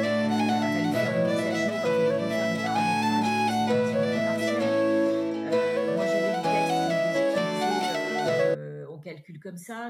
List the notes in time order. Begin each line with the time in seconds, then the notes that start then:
Already playing: A2
0.03 D3 A3 D4 F#4 D5
0.30 F#5
0.39 G#5
0.48 D3 A3 D4 F#5
0.52 F#4
0.61 E5
0.84 F#5
0.93 E2 B2 E3 G#3 B3 E4 E5
1.05 C#5
1.26 D5
1.31 D5
1.38 E3 G#3 B3 E4 E5
1.51 E5 F#5
1.66 E3 G#3 B3 E4 D5 E5
1.70 E5
1.84 A2 E3 A3 C#4 E4 B4
2.06 D5
2.10 C#5
2.19 D5
2.29 E3 A3 C#4 E5
2.33 E4
2.54 C#4 E4 E5
2.59 A3
2.64 F#5
2.75 D3 A3 D4 G#5
2.79 F#4
3.02 A5
3.22 D3 A3 D4 F#4 G#5
3.48 A3 D4 F#4 F#5
3.67 E2 B2 E3 G#3 B3 E4 B4
3.92 C#5
4.03 D5
4.12 E3 G#3 B3 E5
4.17 E4
4.37 E4 E5
4.42 E3 G#3 B3
4.48 D5
4.58 A2 E3 A3 C#4 E4 C#5
5.05 E3 A3 C#4 E4
5.31 A3 C#4 E4
5.51 A2 E3 A3 B3 E4 B4
5.76 C#5
5.88 D5
5.96 E3 E5
6.00 A3 B3 E4
6.21 E4 E5
6.26 A3 B3
6.33 F#5
6.43 E2 B2 E3 G#3 C#4 E4 G#5
6.69 F#5
6.88 E3 G#3 C#4 E4 E5
7.13 G#3 C#4 E4 C#5
7.18 E3
7.32 D3 A3 D5
7.36 D4 F#4 D5
7.61 F#5
7.71 G#5
7.79 D3 A3 D4 F#4 F#5
7.94 E5
8.07 A3 D4 F#4
8.15 F#5
8.25 E2 B2 E3 G#3 B3 E4 E5
8.39 C#5